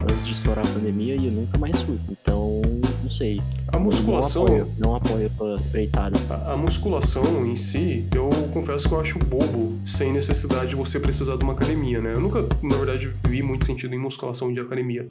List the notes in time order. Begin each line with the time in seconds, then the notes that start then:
0.08 A2, kick, crash
0.45 kick
0.62 G2, snare, open hi-hat
1.18 F#2, open hi-hat
1.55 kick
1.72 E2, snare, open hi-hat
2.08 muted picked electric bass stroke
2.27 D2, kick, open hi-hat
2.64 kick
2.82 A1, snare, open hi-hat
3.37 C2, open hi-hat
3.73 muted picked electric bass stroke, kick
3.92 B1, snare, open hi-hat
4.47 A1, kick, open hi-hat
4.84 kick
5.01 B1, snare, open hi-hat
5.38 muted picked electric bass stroke
5.57 C#2, open hi-hat
5.94 kick
6.13 D2, snare, open hi-hat
6.67 E2, kick, open hi-hat
7.03 kick
7.21 G2, snare, open hi-hat
7.76 F#2, open hi-hat
8.12 kick
8.30 E2, snare, open hi-hat
8.84 D2, kick, open hi-hat
9.21 kick
9.39 G2, snare, open hi-hat
9.94 F#2, open hi-hat
10.31 kick
10.49 E2, snare, open hi-hat
11.05 D2, kick, open hi-hat
11.41 kick
11.59 A1, snare, open hi-hat
12.15 C2, open hi-hat
12.50 muted picked electric bass stroke, kick
12.69 G1, snare, open hi-hat
13.24 A1, kick, open hi-hat
13.61 muted picked electric bass stroke, kick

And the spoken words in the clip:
Antes de estourar a pandemia e eu nunca mais fui. Então, não sei. A musculação. Não apoio, não apoio a empreitada. A, a musculação em si, eu confesso que eu acho bobo, sem necessidade de você precisar de uma academia, né? Eu nunca, na verdade, vi muito sentido em musculação de academia.